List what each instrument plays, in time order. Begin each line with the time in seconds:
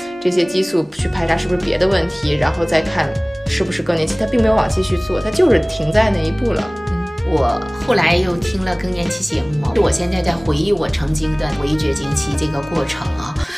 Already playing: vibraphone B3 D4 F4 C#5, alto saxophone F4
0.35 vibraphone B3 D4 F4 C#5, alto saxophone D4
0.99 upright bass F#1, alto saxophone F#4, kick, closed hi-hat
1.18 closed hi-hat
1.29 vibraphone G#3 D#4 F#4 A#4, closed hi-hat
1.49 closed hi-hat
1.60 upright bass F1, alto saxophone A#4, snare, closed hi-hat
1.81 closed hi-hat
1.91 upright bass F#1, kick, closed hi-hat
2.11 closed hi-hat
2.23 upright bass G#1, alto saxophone C5, kick, closed hi-hat
2.42 kick, closed hi-hat
2.52 vibraphone G#3 D#4 F#4 G#4, closed hi-hat
2.62 vibraphone A#4
2.73 closed hi-hat
2.84 upright bass G#1, alto saxophone C#5, snare, closed hi-hat
3.03 closed hi-hat
3.15 kick, closed hi-hat
3.35 closed hi-hat
3.44 upright bass A1, vibraphone G3 C#4 D#4 A4, kick, closed hi-hat
3.49 alto saxophone A4
3.65 closed hi-hat
3.76 closed hi-hat
3.97 closed hi-hat
4.07 upright bass G1, alto saxophone C#5, snare, closed hi-hat
4.28 closed hi-hat
4.39 upright bass F#1, kick, closed hi-hat
4.58 closed hi-hat
4.69 upright bass G1, alto saxophone D#5, kick, closed hi-hat
4.89 kick, closed hi-hat
5.01 closed hi-hat
5.21 closed hi-hat
5.32 upright bass G1, alto saxophone E5, snare, closed hi-hat
5.50 kick, closed hi-hat
5.63 closed hi-hat
5.82 closed hi-hat
5.92 upright bass G#1, vibraphone G#3 C4 G4 A#4, kick, closed hi-hat
5.97 alto saxophone G4
6.14 closed hi-hat
6.25 closed hi-hat
6.45 closed hi-hat
6.55 upright bass D#2, closed hi-hat
6.59 alto saxophone G#4, snare
6.76 closed hi-hat
6.87 kick, closed hi-hat
7.07 closed hi-hat
7.18 upright bass C2, alto saxophone A#4, kick, closed hi-hat
7.37 kick, closed hi-hat
7.47 vibraphone G#3 C4 A#4 G5, alto saxophone G#4, closed hi-hat
7.69 closed hi-hat
7.80 upright bass F#1, snare, closed hi-hat
7.99 closed hi-hat
8.09 vibraphone G3 A#3 F4 A4, kick, closed hi-hat
8.30 closed hi-hat
8.42 upright bass G1, alto saxophone A4, kick, closed hi-hat
8.61 closed hi-hat
8.66 alto saxophone A#4
8.72 closed hi-hat
8.82 alto saxophone A4 A#4
8.92 closed hi-hat
9.03 upright bass A1, snare, closed hi-hat
9.09 alto saxophone C5
9.23 closed hi-hat
9.30 vibraphone G#3, alto saxophone A#4
9.34 upright bass A#1, vibraphone C4 E4 A#4, kick, closed hi-hat
9.50 alto saxophone A4, closed hi-hat
9.65 upright bass C2, kick, closed hi-hat
9.71 alto saxophone E4
9.84 kick, closed hi-hat
9.96 closed hi-hat
10.16 closed hi-hat
10.24 upright bass E1, vibraphone G#3 C4 E4 A#4, snare, closed hi-hat
10.45 kick, closed hi-hat
10.58 closed hi-hat
10.77 closed hi-hat
10.88 upright bass F1, kick, closed hi-hat
11.08 closed hi-hat
11.18 closed hi-hat
11.23 alto saxophone D#4
11.39 closed hi-hat
11.44 alto saxophone G#4
11.50 upright bass G1, alto saxophone G4, snare, closed hi-hat
11.70 alto saxophone A#4, closed hi-hat
11.79 upright bass F1, vibraphone G#3 D#4 G4 A4, kick, closed hi-hat
11.89 vibraphone A#4
12.00 alto saxophone G#4, closed hi-hat
12.11 upright bass G#1, alto saxophone G4, kick, closed hi-hat
12.31 alto saxophone D#4, kick, closed hi-hat
12.43 closed hi-hat
12.63 closed hi-hat
12.74 upright bass B1, snare, closed hi-hat
12.93 closed hi-hat
13.05 kick, closed hi-hat
13.25 closed hi-hat
13.34 upright bass C2, vibraphone A#3 D#4 F4 D5, kick, closed hi-hat